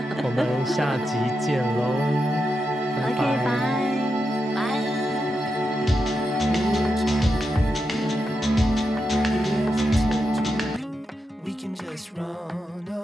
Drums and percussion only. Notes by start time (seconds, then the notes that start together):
5.87 kick, open hi-hat, shaker
6.06 open hi-hat, shaker
6.40 open hi-hat, shaker
6.54 finger snap, open hi-hat, shaker
6.74 open hi-hat, shaker
7.07 open hi-hat, shaker
7.22 kick, open hi-hat, shaker
7.41 finger snap, open hi-hat, shaker
7.56 kick
7.75 open hi-hat, shaker
7.90 finger snap, open hi-hat, shaker
8.09 shaker
8.42 open hi-hat, shaker
8.57 kick, open hi-hat, shaker
8.76 open hi-hat, shaker
9.10 open hi-hat, shaker
9.25 finger snap, open hi-hat, shaker
9.44 open hi-hat, shaker
9.77 open hi-hat, shaker
9.92 kick, open hi-hat, shaker
10.11 finger snap, open hi-hat, shaker
10.45 open hi-hat, shaker
10.59 finger snap, open hi-hat, shaker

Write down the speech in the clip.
我们下集见喽，拜拜。拜拜。